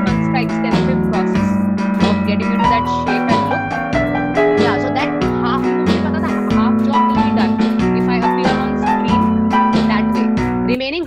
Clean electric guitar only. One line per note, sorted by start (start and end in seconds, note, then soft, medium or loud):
0.07 0.45 A2 medium
0.07 0.45 E3 medium
0.49 0.69 A2 medium
0.49 0.70 E3 medium
0.72 1.10 A2 medium
0.72 1.10 F#3 medium
1.13 1.33 A2 medium
1.13 1.34 F#3 medium
1.34 1.73 A2 medium
1.34 1.73 G3 medium
1.77 1.98 A2 medium
1.77 1.98 G3 medium
1.99 2.38 A2 medium
1.99 2.38 G3 medium
2.41 2.62 A2 medium
2.41 2.62 G3 medium
2.64 3.02 E2 medium
2.64 3.03 B2 medium
3.06 3.26 E2 medium
3.06 3.27 B2 medium
3.27 3.66 E2 medium
3.27 3.66 C#3 medium
3.71 3.91 E2 medium
3.71 3.91 C#3 medium
3.93 4.31 E2 medium
3.93 4.31 D3 medium
4.34 4.55 E2 medium
4.34 4.55 D3 medium
4.57 4.95 E2 medium
4.57 4.96 D3 medium
4.99 5.20 E2 medium
4.99 5.20 D3 medium
5.21 5.59 B2 medium
5.21 5.59 F#3 medium
5.63 5.84 B2 medium
5.63 5.84 F#3 medium
5.87 6.25 B2 medium
5.87 6.25 G#3 medium
6.28 6.48 B2 medium
6.28 6.49 G#3 medium
6.51 6.89 B2 medium
6.51 6.89 A3 medium
6.94 7.14 B2 medium
6.94 7.14 A3 medium
7.16 7.54 B2 medium
7.16 7.54 A3 medium
7.58 7.78 B2 medium
7.58 7.78 A3 medium
7.80 8.18 B2 medium
7.80 8.18 F#3 medium
8.22 8.42 B2 medium
8.22 8.42 F#3 medium
8.44 8.82 B2 medium
8.44 8.83 G#3 medium
8.87 9.07 B2 medium
8.87 9.07 G#3 medium
9.09 9.47 B2 medium
9.09 9.47 A3 loud
9.50 9.71 B2 medium
9.50 9.71 A3 medium
9.73 10.11 B2 medium
9.73 10.11 A3 medium
10.15 10.35 B2 medium
10.15 10.35 A3 medium
10.38 10.75 B2 medium
10.38 10.75 F#3 medium